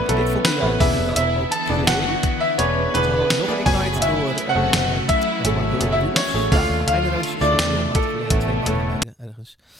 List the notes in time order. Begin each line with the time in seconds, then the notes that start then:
Already playing: A3 B3 C#4 E4 A4 B4
0.07 B1 A3 B3 C#4 E4 A4 B4, closed hi-hat
0.43 B3 B4, snare, closed hi-hat, tambourine
0.62 A1 B3 C#4 E4 A4 B4
0.79 E1 D3 E3 B3 D4 E4 G#4 B4 E5, kick, open hi-hat
0.98 F1
1.15 E1 E4 E5, closed hi-hat
1.50 A4 A5, closed hi-hat
1.69 E1 B3 D4 E4 G#4 D5
1.86 F#1 F#4 F#5, snare, closed hi-hat, tambourine
2.23 kick, closed hi-hat
2.39 E4 E5
2.58 E1 B3 C#4 D4 E4 G#4 B4 C#5, closed hi-hat
2.93 E1 B3 D4 E4 G#4 B4, closed hi-hat
3.30 snare, closed hi-hat, tambourine
3.47 B3 D4 E4 G#4 D5
3.65 F#1 F#3 A3 C#4 F#4 G#4 C#5 G#5, kick, open hi-hat
4.01 E4 E5, closed hi-hat
4.38 closed hi-hat
4.48 F#4 F#5
4.55 F#1 A3 C#4 F#4 G#4 A4
4.73 F#1, snare, closed hi-hat, tambourine
5.08 E4 E5, kick, closed hi-hat
5.44 G#1 A3 C#4 F#4 G#4 A4, closed hi-hat
5.80 F#1 A3 C#4 F#4 G#4 A4, closed hi-hat
5.91 E4 E5
6.15 C#4 C#5, snare, closed hi-hat, tambourine
6.34 A1 A3 C#4 F#4 G#4 A4
6.51 D2 D3 A3 D4 F4 A4 F5, kick, open hi-hat
6.70 D#2
6.87 D2 F4 F5, closed hi-hat
7.23 closed hi-hat
7.40 D2 A3 D4 E4 F4 A4 D5
7.59 E2, snare, closed hi-hat, tambourine
7.94 A3 A4, kick, closed hi-hat
8.30 A1 C#3 A3 B3 C#4 E4 A4, kick, closed hi-hat
8.66 E1 A3 B3 C#4 E4 A4, closed hi-hat